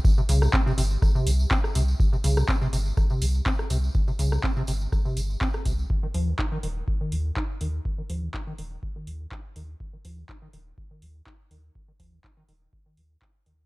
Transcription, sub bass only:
X:1
M:4/4
L:1/8
Q:"Swing 16ths" 1/4=123
K:Cphr
V:1 name="Sub bass" clef=bass
z C,, z G,,, z C,, z C,, | z C,, z G,,, z C,, z C,, | z C,, z G,,, z G,,, z C,, | z E,, z E,,, z E,, z E,, |
z E,, z E,,, z E,, z E,, | z E,, z E,,, z E,, z E,, | z E,, z E,,, z E,, z E,, |]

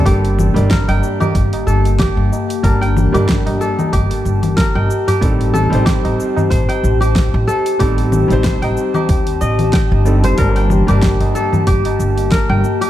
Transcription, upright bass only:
X:1
M:4/4
L:1/16
Q:"Swing 16ths" 1/4=93
K:Gm
V:1 name="Upright bass" clef=bass
G,,,3 G,,,2 G,,, z2 G,,, z G,,,3 G,,, z2 | G,,,3 G,,,2 G,,, z2 G,,, z G,,,3 G,,, z2 | A,,,3 A,,,2 A,,, z2 A,,, z A,,,3 A,,, z2 | A,,,3 A,,,2 A,,, z2 E,,2 A,,,3 G,,,3 |
G,,,3 G,,,2 G,,, z2 G,,, z G,,,3 G,,, z2 |]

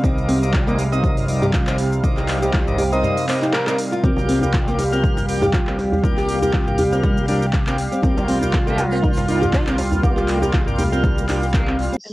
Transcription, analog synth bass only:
X:1
M:4/4
L:1/8
Q:"Swing 16ths" 1/4=120
K:Gphr
V:1 name="Analog synth bass" clef=bass
C,,8 | C,,2 C,,2 z4 | C,,8 | C,,2 C,,4- C,, z |
C,,8 | C,,2 C,,4- C,, z |]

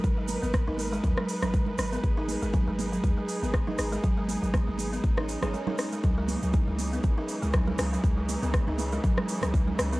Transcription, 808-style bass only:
X:1
M:4/4
L:1/16
Q:"Swing 16ths" 1/4=120
K:G#m
V:1 name="808-style bass" clef=bass
G,,,3 G,,, z G,,,3 D,, z2 G,,,3 G,,, z | G,,,3 G,,, z G,,,3 D,, z2 G,,,3 G,,, z | G,,,3 G,,, z G,,,3 G,,,3 G,,, z4 | C,,3 C,, z C,,3 G,,, z2 C,,3 C,, z |
C,,3 C,, z C,,3 G,,, z2 C,,3 C,, z |]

